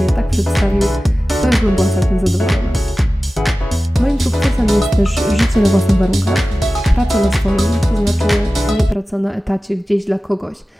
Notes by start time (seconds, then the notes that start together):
Already playing: E2
0.09 E3 D4 E4 G#4 B4, kick, closed hi-hat
0.33 E2, open hi-hat
0.46 E3 D4 E4 G#4 B4
0.57 kick, clap, closed hi-hat
0.70 B1
0.81 D3 D4 E4 G#4 B4, open hi-hat
0.95 closed hi-hat
1.05 D2, kick, closed hi-hat
1.30 D3 D4 F#4 A4 D5, open hi-hat
1.43 D2, closed hi-hat
1.54 kick, clap, closed hi-hat
1.67 F#3 E4 F#4 A4 C#5
1.78 F#2, open hi-hat
2.02 F#3 E4 F#4 A4 C#5, kick, closed hi-hat
2.26 F#2, open hi-hat
2.40 F#3 E4 F#4 A4 C#5
2.50 kick, clap, closed hi-hat
2.64 C#2
2.75 C#3 E4 F#4 A4 C#5, kick, open hi-hat
2.88 open hi-hat
2.99 C#2, kick, clap, closed hi-hat
3.23 open hi-hat
3.36 G#1 C#3 E4 G#4 B4 F#5, closed hi-hat
3.47 kick, clap, closed hi-hat
3.61 C#3 E4 G#4 B4 C#5
3.71 E2, open hi-hat
3.85 closed hi-hat
3.96 E3 D4 E4 G#4 B4, kick, closed hi-hat, ride, tambourine
4.09 tambourine
4.20 E2, snare, open hi-hat, ride, tambourine
4.33 E3 D4 E4 G#4 B4, tambourine
4.44 kick, snare, clap, closed hi-hat, ride, tambourine
4.57 B1, tambourine
4.68 D3 D4 E4 G#4 B4, open hi-hat, ride, tambourine
4.82 E5, closed hi-hat, tambourine, high woodblock
4.92 D2, kick, closed hi-hat, ride, tambourine
5.06 tambourine, high woodblock
5.16 D3 D4 F#4 A4 D5, open hi-hat, ride, tambourine
5.30 D2, closed hi-hat, tambourine
5.41 kick, snare, clap, closed hi-hat, ride, tambourine
5.54 F#3 E4 F#4 A4 C#5, snare, tambourine
5.65 F#2, open hi-hat, ride, tambourine
5.79 ride, tambourine
5.89 F#3 E4 F#4 A4 C#5, kick, closed hi-hat, ride, tambourine
6.03 tambourine
6.13 F#2, open hi-hat, ride, tambourine
6.27 F#3 E4 F#4 A4 C#5, ride, tambourine
6.37 kick, snare, clap, closed hi-hat, ride, tambourine
6.51 C#2, snare, tambourine
6.62 C#3 E4 F#4 A4 C#5 E5, kick, open hi-hat, ride, tambourine
6.75 G#5, snare, open hi-hat, tambourine, high woodblock
6.86 C#2, kick, clap, closed hi-hat, ride, tambourine
7.00 tambourine
7.10 C#3 E4 G#4 B4 E5, open hi-hat, ride, tambourine
7.24 C#2, snare, closed hi-hat, tambourine
7.34 kick, snare, clap, closed hi-hat, ride, tambourine
7.48 C#3 E4 G#4 B4 C#5, tambourine
7.59 E2, open hi-hat, ride, tambourine, high woodblock
7.72 snare, tambourine
7.83 E3 D4 E4 G#4 B4, kick, closed hi-hat, ride, tambourine
7.96 tambourine
8.06 E2, snare, open hi-hat, ride, tambourine
8.20 E3 D4 E4 G#4 B4, tambourine
8.31 kick, snare, clap, closed hi-hat, ride, tambourine
8.44 B1, tambourine
8.55 D3 D4 E4 G#4 B4, open hi-hat, ride, tambourine
8.69 E5, closed hi-hat, tambourine, high woodblock
8.79 D2, kick, closed hi-hat, ride, tambourine